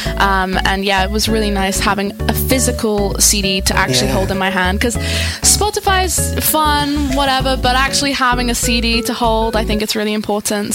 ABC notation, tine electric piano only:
X:1
M:4/4
L:1/16
Q:"Swing 16ths" 1/4=98
K:A
V:1 name="Tine electric piano"
[E,A,CF] z2 [E,A,CF] z4 [E,A,CF] z2 [E,A,CF] z2 [D,A,CF]2 | [D,A,CF] z2 [D,A,CF] z4 [D,A,CF] z2 [D,A,CF] z4 | [E,B,CG] z2 [E,B,CG] z4 [E,B,CG] z2 [E,B,CG] z4 | [E,A,CF]3 [E,A,CF] z2 [E,A,CF] z6 z [E,A,CF] z |]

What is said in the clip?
Um, and yeah, it was really nice having a physical CD to actually Yeah. hold in my hand because Spotify's fun, whatever, but actually having a CD to hold, I think it's really important.